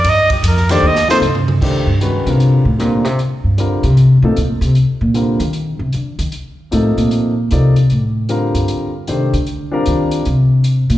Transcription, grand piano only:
X:1
M:4/4
L:1/8
Q:"Swing" 1/4=153
K:Cdor
V:1 name="Grand piano"
z3 [E,A,DGc] z [C,F,B,EA] z2 | [E,A,DGc] z [E,_A,_D^F=B] [=D,G,C=F_B]2 z [D,G,CFB] z | z2 [D,G,CFB] z2 [C,F,B,EA] z2 | z2 [D,G,CFB] z4 z |
z2 [C,F,B,EA]3 z [F,B,EAd] z | z2 [D,G,CFB]3 z [E,A,DGc] z | z [G,CDFB]3 z4 |]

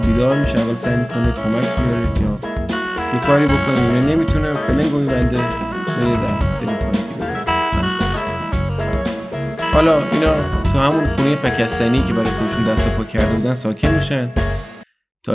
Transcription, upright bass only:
X:1
M:4/4
L:1/16
Q:1/4=113
K:F#mix
V:1 name="Upright bass" clef=bass
F,,, z2 F,, z2 C,, z2 A,,,2 z2 C,, E,,, ^E,,, | F,,, z2 F,, z2 E,, z E,, z F,, z F,,, z ^E,,, z | F,,, z2 F,, z2 C,, z2 A,,,2 z2 C,, =A,,, ^E,,, | F,,, z2 F,, z2 E,, z E,, z F,, z F,,, z ^E,,, z |
F,,,3 F,, z2 C,, z2 A,,,2 z2 C,, E,,, ^E,,, | F,,, z2 F,, z2 E,, z E,, z F,, z F,,, z ^E,,, z | F,,,2 z F,,,2 z3 F,,,2 z2 F,,,2 z2 |]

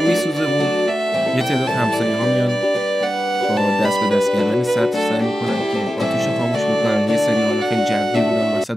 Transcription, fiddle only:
X:1
M:4/4
L:1/8
Q:1/4=111
K:Dmix
V:1 name="Fiddle"
d d2 e2 g a d- | d d2 f2 a b B- | B B A G3 e2 | d2 d2 f2 e2 |]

